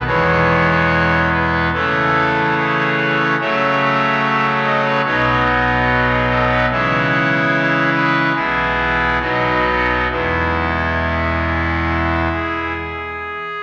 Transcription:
X:1
M:4/4
L:1/16
Q:1/4=72
K:E
V:1 name="Pipe organ"
c6 B2 A4 G3 c | e6 d B c2 F3 G A B | c6 B2 G4 F4 | E8- E2 G6 |]
V:2 name="Pipe organ" clef=bass
[E,,,E,,E,G,B,]8 [C,E,A,C]8 | [C,F,A,C]8 [B,,,B,,F,B,D]8 | [C,E,G,E]8 [B,,,B,,E,B,E]4 [B,,,B,,F,B,D]4 | [E,,,E,,G,B,]8- [E,,,E,,G,B,]2 z6 |]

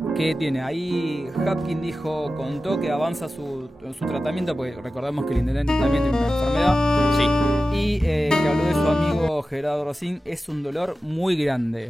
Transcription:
X:1
M:3/4
L:1/16
Q:"Swing" 1/4=136
K:Bbm
V:1 name="Tenor saxophone"
z12 | z12 | z12 | z12 |
z2 E2 D2 B,2 C2 =D2- | =D8- D2 z2 | z2 E4 =D3- D/2 =A,/2 B,2 |]
V:2 name="Upright piano"
[B,,F,A,Dc]8 [F,CB]4 | [E,,E,G,Fd]8 [E,Ec]4 | [B,,F,A,Dc]12 | [F,,F,B,Ec]8- [F,,F,B,Ec]2 [A,CFc]2 |
z4 [A,CDE]2 z6 | z2 [A,C=D=G]4 [A,CDG]2 z4 | z2 [=G,=A,F=d]4 [G,A,=D=G]2 z4 |]
V:3 name="Upright bass" clef=bass
z12 | z12 | z12 | z12 |
B,,,12 | B,,,12 | E,,12 |]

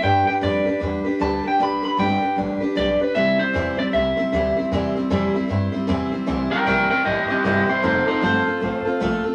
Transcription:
X:1
M:4/4
L:1/8
Q:"Swing" 1/4=154
K:C
V:1 name="Clean electric guitar"
g g d2 z2 a g | b b g2 z2 d B | e c2 d e4- | e6 z2 |
z [_Bg] [Bg] [Bg] [G_e] [Ge] [Ge] [=Ec] | [_Ec] [Ec] c4 z2 |]
V:2 name="Steel-string acoustic guitar"
[G,DGB] [DGB] [G,DGB] [DGB] [G,DGB] [DGB] [G,DGB] [DGB] | [G,DGB] [DGB] [G,DGB] [DGB] [G,DGB] [DGB] [G,DGB] [DGB] | [C,E,G,CEc] [G,CEc] [C,E,G,CEc] [G,CEc] [G,CEc] [G,CEc] [C,E,G,CEc] [G,CEc] | [C,E,G,CEc] [G,CEc] [C,E,G,CEc] [G,CEc] [G,CEc] [G,CEc] [C,E,G,CEc] [G,CEc] |
[C,E,G,CEc] [G,CEc] [C,E,G,CEc] [G,CEc] [G,CEc] [G,CEc] [C,E,G,CEc] [G,CEc] | [F,A,CFA] [CFA] [F,A,CFA] [CFA] [A,CFA] [CFA] [F,A,CFA] [CFA] |]
V:3 name="Upright bass" clef=bass
G,, z F,, z E,, z D,, z | B,,, z G,,, z A,,, z B,,, z | C,, z E,, z C,, z D,, z | E,, z F,, z G,, z E,, z |
C,, z _B,,, z A,,, z G,,, z | F,,, z G,,, z A,,, z _B,,, z |]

